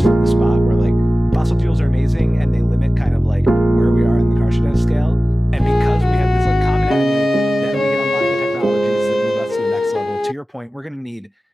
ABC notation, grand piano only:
X:1
M:4/4
L:1/8
Q:1/4=70
K:Gblyd
V:1 name="Grand piano"
[A,B,F]8 | [A,B,F] z6 z | D, A, D F A,4 |]